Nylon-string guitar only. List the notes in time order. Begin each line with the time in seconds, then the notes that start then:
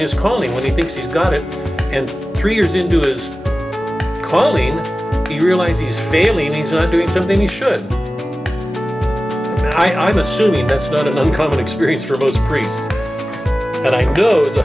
Already playing: D3 C#4 F#4
0.12 A3
0.41 F#4
0.69 C#4
0.97 F#4
1.24 D3 F#4
1.52 C#4
1.79 F#4
2.07 C#4
2.35 A3
2.62 F#4
2.90 C#4
3.18 F#4
3.46 A2 G#4
3.73 C#4
4.29 C#4
4.57 E3
5.12 C#4
5.39 G#4
5.68 A2 G#4
5.96 C#4
6.52 C#4
6.79 E3
7.08 F#4
7.35 C#4
7.63 G#4
7.90 B2 F#4
8.18 D4
8.46 F#4
8.74 D4
9.01 F#3
9.29 F#4
9.56 D4
9.85 F#4
10.12 B2 F#4
10.40 D4
10.68 F#4
10.96 D4
11.23 F#3
11.51 F#4
12.35 A2
12.62 B3
12.77 C#4
12.90 A3
13.18 C#4
13.74 B3
13.88 C#4
14.01 A3
14.29 C#4
14.56 A2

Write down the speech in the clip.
his calling when he thinks he's got it, and three years into his calling, he realizes he's failing, he's not doing something he should. I, I'm assuming that's not an uncommon experience for most priests. And I know as a